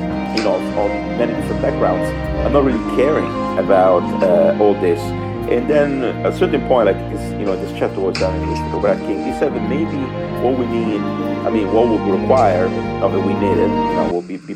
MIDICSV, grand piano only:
0, 0, Header, 1, 2, 480
1, 0, Start_track
1, 0, Tempo, 636267
1, 68, Time_signature, 4, 2, 24, 8
1, 1508, Tempo, 696864
1, 1988, Tempo, 657174
1, 3428, Tempo, 700935
1, 5828, Tempo, 662983
1, 7268, Tempo, 704225
1, 7748, Tempo, 657895
1, 8228, Tempo, 625000
1, 10218, End_track
2, 0, Start_track
2, 0, Title_t, "Grand piano"
2, 0, Program_c, 0, 0
2, 0, Control_c, 0, 64, 127
2, 0, Note_on_c, 0, 46, 42
2, 0, Note_on_c, 0, 58, 46
2, 0, Note_on_c, 0, 63, 42
2, 0, Note_on_c, 0, 70, 48
2, 74, Note_on_c, 0, 36, 59
2, 80, Control_c, 0, 64, 0
2, 82, Note_off_c, 0, 70, 0
2, 83, Note_off_c, 0, 46, 0
2, 85, Note_off_c, 0, 63, 0
2, 86, Note_off_c, 0, 58, 0
2, 200, Note_on_c, 0, 63, 46
2, 218, Control_c, 0, 64, 127
2, 322, Note_on_c, 0, 60, 47
2, 383, Note_off_c, 0, 63, 0
2, 440, Note_on_c, 0, 63, 47
2, 504, Note_off_c, 0, 60, 0
2, 556, Note_on_c, 0, 72, 54
2, 624, Note_off_c, 0, 63, 0
2, 664, Note_on_c, 0, 63, 52
2, 742, Note_off_c, 0, 72, 0
2, 781, Note_on_c, 0, 60, 44
2, 857, Note_off_c, 0, 63, 0
2, 901, Note_on_c, 0, 63, 50
2, 976, Note_off_c, 0, 60, 0
2, 1000, Note_off_c, 0, 36, 0
2, 1023, Note_on_c, 0, 43, 51
2, 1095, Note_off_c, 0, 63, 0
2, 1143, Note_on_c, 0, 63, 51
2, 1216, Note_off_c, 0, 43, 0
2, 1262, Note_on_c, 0, 60, 47
2, 1336, Note_off_c, 0, 63, 0
2, 1377, Note_on_c, 0, 63, 53
2, 1458, Note_off_c, 0, 60, 0
2, 1498, Note_on_c, 0, 72, 55
2, 1573, Note_off_c, 0, 63, 0
2, 1615, Note_on_c, 0, 63, 49
2, 1692, Note_off_c, 0, 72, 0
2, 1742, Note_on_c, 0, 60, 49
2, 1817, Note_off_c, 0, 63, 0
2, 1862, Note_on_c, 0, 63, 50
2, 1940, Note_off_c, 0, 60, 0
2, 1985, Note_off_c, 0, 63, 0
2, 1986, Note_on_c, 0, 44, 58
2, 2005, Control_c, 0, 64, 0
2, 2104, Note_on_c, 0, 65, 45
2, 2116, Control_c, 0, 64, 127
2, 2222, Note_on_c, 0, 60, 43
2, 2293, Note_off_c, 0, 65, 0
2, 2342, Note_on_c, 0, 65, 47
2, 2410, Note_off_c, 0, 60, 0
2, 2457, Note_on_c, 0, 72, 49
2, 2529, Note_off_c, 0, 65, 0
2, 2573, Note_on_c, 0, 65, 44
2, 2648, Note_off_c, 0, 72, 0
2, 2689, Note_on_c, 0, 60, 42
2, 2767, Note_off_c, 0, 65, 0
2, 2811, Note_on_c, 0, 65, 46
2, 2886, Note_off_c, 0, 60, 0
2, 2908, Note_off_c, 0, 44, 0
2, 2928, Note_on_c, 0, 44, 48
2, 3008, Note_off_c, 0, 65, 0
2, 3050, Note_on_c, 0, 60, 43
2, 3173, Note_on_c, 0, 56, 41
2, 3251, Note_off_c, 0, 60, 0
2, 3298, Note_on_c, 0, 65, 40
2, 3375, Note_off_c, 0, 56, 0
2, 3421, Note_on_c, 0, 72, 47
2, 3496, Note_off_c, 0, 65, 0
2, 3537, Note_on_c, 0, 65, 38
2, 3614, Note_off_c, 0, 72, 0
2, 3654, Note_on_c, 0, 60, 39
2, 3733, Note_off_c, 0, 65, 0
2, 3772, Note_on_c, 0, 65, 38
2, 3854, Note_off_c, 0, 60, 0
2, 3876, Note_off_c, 0, 44, 0
2, 3891, Note_on_c, 0, 46, 47
2, 3901, Note_off_c, 0, 65, 0
2, 3923, Control_c, 0, 64, 0
2, 4018, Note_on_c, 0, 63, 37
2, 4050, Control_c, 0, 64, 127
2, 4137, Note_on_c, 0, 58, 33
2, 4216, Note_off_c, 0, 63, 0
2, 4262, Note_on_c, 0, 63, 32
2, 4336, Note_off_c, 0, 58, 0
2, 4385, Note_on_c, 0, 70, 37
2, 4458, Note_off_c, 0, 63, 0
2, 4499, Note_on_c, 0, 63, 37
2, 4581, Note_off_c, 0, 70, 0
2, 4634, Note_on_c, 0, 58, 36
2, 4699, Note_off_c, 0, 63, 0
2, 4762, Note_on_c, 0, 63, 34
2, 4826, Note_off_c, 0, 58, 0
2, 4837, Note_off_c, 0, 46, 0
2, 4867, Note_on_c, 0, 46, 46
2, 4877, Note_off_c, 0, 63, 0
2, 4886, Control_c, 0, 64, 0
2, 4991, Note_on_c, 0, 62, 38
2, 5017, Control_c, 0, 64, 127
2, 5108, Note_on_c, 0, 58, 37
2, 5181, Note_off_c, 0, 62, 0
2, 5225, Note_on_c, 0, 62, 36
2, 5299, Note_off_c, 0, 58, 0
2, 5348, Note_on_c, 0, 70, 40
2, 5418, Note_off_c, 0, 62, 0
2, 5462, Note_on_c, 0, 62, 35
2, 5541, Note_off_c, 0, 70, 0
2, 5595, Note_on_c, 0, 58, 34
2, 5659, Note_off_c, 0, 62, 0
2, 5699, Note_on_c, 0, 62, 36
2, 5784, Note_off_c, 0, 58, 0
2, 5797, Note_off_c, 0, 46, 0
2, 5818, Note_on_c, 0, 39, 49
2, 5822, Note_off_c, 0, 62, 0
2, 5842, Control_c, 0, 64, 0
2, 5940, Note_on_c, 0, 63, 41
2, 5970, Control_c, 0, 64, 127
2, 6074, Note_on_c, 0, 58, 39
2, 6141, Note_off_c, 0, 63, 0
2, 6193, Note_on_c, 0, 63, 41
2, 6268, Note_off_c, 0, 58, 0
2, 6315, Note_on_c, 0, 70, 44
2, 6389, Note_off_c, 0, 63, 0
2, 6435, Note_on_c, 0, 63, 43
2, 6509, Note_off_c, 0, 70, 0
2, 6546, Note_on_c, 0, 58, 39
2, 6628, Note_off_c, 0, 63, 0
2, 6669, Note_on_c, 0, 63, 42
2, 6742, Note_off_c, 0, 58, 0
2, 6762, Note_off_c, 0, 39, 0
2, 6792, Note_off_c, 0, 63, 0
2, 6794, Note_on_c, 0, 44, 56
2, 6809, Control_c, 0, 64, 0
2, 6908, Note_on_c, 0, 65, 42
2, 6941, Control_c, 0, 64, 127
2, 7031, Note_on_c, 0, 60, 43
2, 7100, Note_off_c, 0, 65, 0
2, 7148, Note_on_c, 0, 65, 43
2, 7221, Note_off_c, 0, 60, 0
2, 7254, Note_on_c, 0, 72, 46
2, 7336, Note_off_c, 0, 65, 0
2, 7370, Note_on_c, 0, 65, 40
2, 7449, Note_off_c, 0, 72, 0
2, 7492, Note_on_c, 0, 60, 42
2, 7572, Note_off_c, 0, 65, 0
2, 7623, Note_on_c, 0, 65, 43
2, 7694, Note_off_c, 0, 60, 0
2, 7720, Note_off_c, 0, 44, 0
2, 7730, Note_on_c, 0, 44, 55
2, 7746, Note_off_c, 0, 65, 0
2, 7764, Control_c, 0, 64, 0
2, 7868, Note_on_c, 0, 65, 44
2, 7887, Control_c, 0, 64, 127
2, 7987, Note_on_c, 0, 58, 42
2, 8063, Note_off_c, 0, 65, 0
2, 8109, Note_on_c, 0, 65, 45
2, 8178, Note_off_c, 0, 58, 0
2, 8226, Note_on_c, 0, 70, 46
2, 8299, Note_off_c, 0, 65, 0
2, 8344, Note_on_c, 0, 65, 51
2, 8418, Note_off_c, 0, 70, 0
2, 8455, Note_on_c, 0, 58, 46
2, 8535, Note_off_c, 0, 65, 0
2, 8574, Note_on_c, 0, 65, 48
2, 8650, Note_off_c, 0, 58, 0
2, 8664, Note_off_c, 0, 44, 0
2, 8706, Note_on_c, 0, 44, 51
2, 8771, Note_off_c, 0, 65, 0
2, 8823, Note_on_c, 0, 58, 52
2, 8936, Note_on_c, 0, 56, 54
2, 9018, Note_off_c, 0, 58, 0
2, 9044, Note_on_c, 0, 65, 50
2, 9134, Note_off_c, 0, 56, 0
2, 9175, Note_on_c, 0, 70, 57
2, 9246, Note_off_c, 0, 65, 0
2, 9297, Note_on_c, 0, 65, 49
2, 9370, Note_off_c, 0, 70, 0
2, 9417, Note_on_c, 0, 58, 50
2, 9490, Note_off_c, 0, 65, 0
2, 9516, Note_on_c, 0, 65, 54
2, 9611, Note_off_c, 0, 58, 0
2, 9634, Note_off_c, 0, 44, 0
2, 9637, Note_on_c, 0, 43, 69
2, 9649, Note_off_c, 0, 65, 0
2, 9674, Control_c, 0, 64, 0
2, 9765, Note_on_c, 0, 63, 55
2, 9791, Control_c, 0, 64, 127
2, 9894, Note_on_c, 0, 58, 52
2, 9967, Note_off_c, 0, 63, 0
2, 10016, Note_on_c, 0, 63, 55
2, 10093, Note_off_c, 0, 58, 0
2, 10153, Note_on_c, 0, 70, 54
2, 10216, Note_off_c, 0, 63, 0
2, 10218, Note_off_c, 0, 43, 0
2, 10218, Note_off_c, 0, 70, 0
2, 10218, End_track
0, 0, End_of_file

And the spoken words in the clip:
you know, on many different backgrounds, are not really caring about uh, all this. And then a certain point, like this, you know, this chat was having with Brad King, he said that maybe what we need, I mean, what would require, not that we need it, you know, will be, be